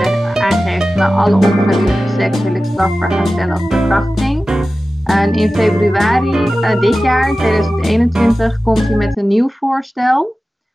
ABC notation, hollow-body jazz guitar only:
X:1
M:4/4
L:1/16
Q:"Swing" 1/4=131
K:Bbmix
V:1 name="Hollow-body jazz guitar"
d2 e2 f2 e2 d6- d z | [A,DG]6 z4 [A,DG]2 z4 | [G,C=E]2 z4 [D,B,C_G]2 z8 | [F,B,D]2 z4 [F,B,D]2 z8 |
[=E,=B,DG]2 z4 [G,_B,_D]2 z8 |]